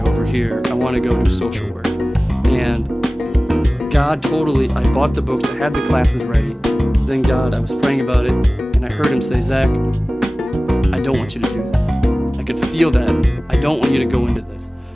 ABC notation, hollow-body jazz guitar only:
X:1
M:4/4
L:1/16
Q:1/4=100
K:G#dor
V:1 name="Hollow-body jazz guitar"
[B,FA]2 z3 [B,FA] z3 [B,FA] z3 [B,FA] z2 | [B,EA]2 z3 [B,EA] z3 [B,EA] z2 [B,EA]2 z2 | [B,EA]2 z3 [B,EA] z3 [B,EA] z2 [B,EA]2 z2 | [B,FA]2 z3 [B,FA] z3 [B,FA] z2 [B,FA]2 z2 |
[B,FA]2 z3 [B,FA] z3 [B,FA] z2 [B,FA]2 z2 | [B,EA]2 z3 [B,EA] z4 [B,EA] z [B,EA]2 z2 |]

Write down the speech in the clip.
over here. I want to go do social work. And God totally, I bought the books, I had the classes ready. Then God, I was praying about it, and I heard Him say, Zach, I don't want you to do this. I could feel that. I don't want you to go into this.